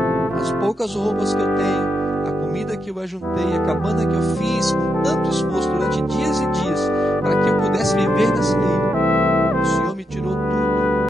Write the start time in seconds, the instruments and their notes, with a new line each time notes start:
Already playing: tuba A1, euphonium C3, french horn F3, trumpet A3 A4
0.30 euphonium C3, french horn F3, trumpet A3 F4
0.88 tuba G1, euphonium D3, french horn G3, trumpet B3 G4
3.21 tuba E2, euphonium E3, french horn G3, trumpet B3 E4
3.51 trumpet A4
3.79 euphonium E3, french horn G3, trumpet B3 G4
4.35 tuba C2, euphonium E3, french horn G3, trumpet C4 C5
4.94 trumpet A4
5.32 trumpet G4
5.50 tuba D2, euphonium D3, french horn F#3, trumpet C4 F#4
5.80 trumpet B4
6.08 euphonium D3, french horn F#3, trumpet C4 A4
6.64 tuba G1, euphonium D3, french horn G3, trumpet B3 D5
7.21 euphonium D3, french horn G3, trumpet B3 B4
7.59 trumpet A4
7.78 tuba B1, euphonium D3, french horn G3, trumpet D4 G4
8.07 trumpet C5
8.36 euphonium D3, french horn G3, trumpet D4 B4
8.92 tuba C2, euphonium E3, french horn A3, trumpet C4 E5
9.50 euphonium E3, french horn A3, trumpet C4 C5
10.08 tuba D2, euphonium D3, french horn G3, trumpet B3 B4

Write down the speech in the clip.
As poucas roupas que eu tenho, a comida que eu ajuntei, a cabana que eu fiz com tanto esforço durante dias e dias, para que eu pudesse viver nessa ilha. O Senhor me tirou tudo.